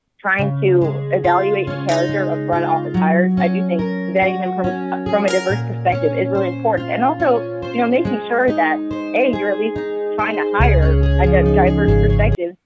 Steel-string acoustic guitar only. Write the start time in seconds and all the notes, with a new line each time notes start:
0.39 C#3
0.81 G#3
1.24 F4
1.67 C#4
1.89 D#4
2.09 G#3
2.52 F4
2.94 F#3
3.37 C#4
3.79 A#4
4.22 F#4
4.64 C#4
5.06 G#4
5.28 A#4
5.49 A#2
5.92 C#4
6.35 C5
6.77 F4
7.20 C#4
7.62 C5
8.05 G#3
8.48 D#4
8.91 C5
9.33 G#4
9.76 D#4
10.19 C5
10.61 C#3 G#4
10.82 C#4
11.03 G#4
11.24 F3
11.46 D#4
11.67 G#4
11.88 C#3 G#4
12.10 C#4